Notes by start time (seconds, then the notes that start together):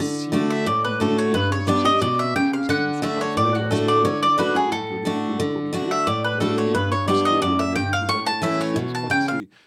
0.00 D3
0.32 D3 A3 D4 F#4
0.50 E5
0.66 A2 D5
0.84 B4
1.00 D3 A3 D4 F#4 A4
1.18 C#5
1.34 G2 B4
1.52 C#5
1.67 G3 B3 D4 G4 D5
1.84 D4 G4 D#5
2.01 B2 D5
2.19 E5
2.36 C#3 G5
2.53 F5
2.69 D3 F#5
3.02 D3 A3 D4 F#4 E5
3.21 C#5
3.37 A2 D5
3.55 F#4
3.71 D3 A3 D4 F#4 A4
3.88 D5
4.05 D3 C#5
4.23 D5
4.38 D3 A3 D4 F#4 B4
4.55 D4 F#4 G#4
4.72 A2 A4
5.05 D3 A3 D4 F#4
5.40 D3
5.73 D3 A3 D4 F#4
5.91 E5
6.07 A2 D5
6.24 B4
6.40 D3 A3 D4 F#4 A4
6.58 C#5
6.74 G2 B4
6.92 C#5
7.08 G3 B3 D4 G4 D5
7.25 D#5
7.42 F#2 D5
7.59 E5
7.75 G2 G5
7.93 F5
8.09 A2 C#6
8.26 A5
8.42 E3 A3 C#4 E4 E5
8.61 C#5
8.76 B2
8.95 A5
9.10 C#3 G5
9.28 F5